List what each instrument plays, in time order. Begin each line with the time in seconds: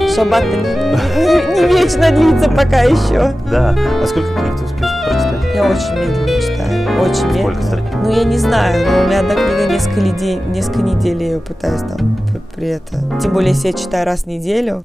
0.00 alto saxophone G4
0.09 upright bass F2
0.14 alto saxophone G#4
0.31 alto saxophone C5
0.41 upright bass G#2, grand piano F3 G#3 C4 D#4 G4, alto saxophone A#4
0.64 alto saxophone C#5
0.72 upright bass G2, alto saxophone D#5
0.96 alto saxophone G4
1.03 upright bass F2
1.08 alto saxophone C5
1.25 alto saxophone D#5
1.33 upright bass D#2
1.38 alto saxophone C#5
1.57 alto saxophone C5
1.65 upright bass C#2, alto saxophone A#4
1.75 upright bass A#1
1.86 upright bass F#1, alto saxophone F#4
1.96 upright bass G#1
2.17 grand piano G#3 A#3 C4 D#4 F#4
2.28 upright bass F#1
2.60 upright bass F1
2.90 upright bass G#1, grand piano G#3 A#3 C#4 D#4 F4
3.22 upright bass A#1
3.45 alto saxophone C#4
3.53 upright bass C2
3.58 alto saxophone F4
3.76 alto saxophone G#4
3.84 upright bass D2, grand piano A3 C4 D4 E4 F4, alto saxophone A4
4.16 upright bass F2
4.36 grand piano G#3 B3 C#4 D#4 F4
4.47 upright bass C#2
4.78 upright bass D#2
4.82 alto saxophone F5
5.03 alto saxophone D#5
5.09 upright bass C2, grand piano G3 B3 C4 D4 E4, alto saxophone E5
5.32 alto saxophone G4
5.42 upright bass E2, alto saxophone B4
5.62 grand piano G3 B3 C4 D4 E4, alto saxophone D5
5.73 upright bass D2, alto saxophone E5
5.96 alto saxophone C5
6.04 upright bass C2, alto saxophone A4
6.27 alto saxophone B4
6.35 upright bass A#1
6.39 alto saxophone A#4
6.57 alto saxophone D4
6.66 upright bass G#1, alto saxophone F4
6.86 grand piano G#3 A#3 C4 D4 F4, alto saxophone G#4
6.98 upright bass C2, alto saxophone G4
7.18 grand piano G#3 A#3 C4 D4 G#4
7.30 upright bass A#1
7.39 upright bass G#1
7.50 upright bass F1
7.60 upright bass A1
7.92 upright bass B1, grand piano A3 B3 C#4 E4 G#4
8.12 alto saxophone A4
8.23 upright bass C#2, alto saxophone G#4
8.43 grand piano A3 B3 C#4 E4 B4, alto saxophone A4
8.54 upright bass A1, alto saxophone B4
8.73 alto saxophone C5
8.84 upright bass A#1, grand piano A#3 C4 C#4 F4 G#4, alto saxophone C#5
9.04 alto saxophone F4, muted upright bass stroke
9.16 upright bass F2, alto saxophone G#4
9.36 grand piano A#3 C#4 D#4 F4 A#4, alto saxophone C5, muted upright bass stroke
9.47 upright bass D#2, alto saxophone C#5
9.69 alto saxophone F4
9.78 upright bass G2
10.42 upright bass G2
10.61 grand piano A#3 C4 D#4 G4 G#4
10.73 upright bass A#2
10.92 upright bass G#2
11.66 upright bass F#2, grand piano A#3 C4 D4 D#4 F#4
11.98 upright bass A2
12.17 upright bass G#2
12.92 upright bass C#3
13.10 grand piano A#3 C4 C#4 F4 G#4
13.23 upright bass F3
13.43 upright bass C#3
13.73 grand piano G3 A#3 C#4 F4 C5